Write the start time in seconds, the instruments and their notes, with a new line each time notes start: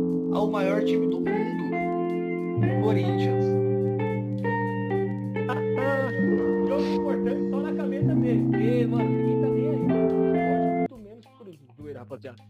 Already playing: tine electric piano F3 C4 D#4 A4
0.63 vibraphone D#4 C5
0.80 vibraphone C4 A4
1.09 vibraphone A3 F4
1.27 clean electric guitar A4
1.72 clean electric guitar F4
2.57 tine electric piano A#2
2.61 tine electric piano G3, clean electric guitar G4
2.65 tine electric piano D4
2.69 tine electric piano C5
3.03 clean electric guitar F#4
3.08 clean electric guitar G4
3.99 clean electric guitar A4
4.44 clean electric guitar A#4
4.90 clean electric guitar G4
5.36 clean electric guitar A4
5.76 clean electric guitar A4
5.81 clean electric guitar A#4
6.19 tine electric piano G3 D4
6.27 tine electric piano F4
6.31 tine electric piano A4
6.38 tine electric piano A#4
8.02 tine electric piano C3
8.06 tine electric piano C4
8.10 tine electric piano D#4
8.14 tine electric piano A#3 E4
8.53 clean electric guitar G4
8.99 clean electric guitar A4
9.82 tine electric piano F3
9.86 tine electric piano C4, clean electric guitar G4
9.90 tine electric piano E5
9.94 tine electric piano A4
10.34 clean electric guitar F4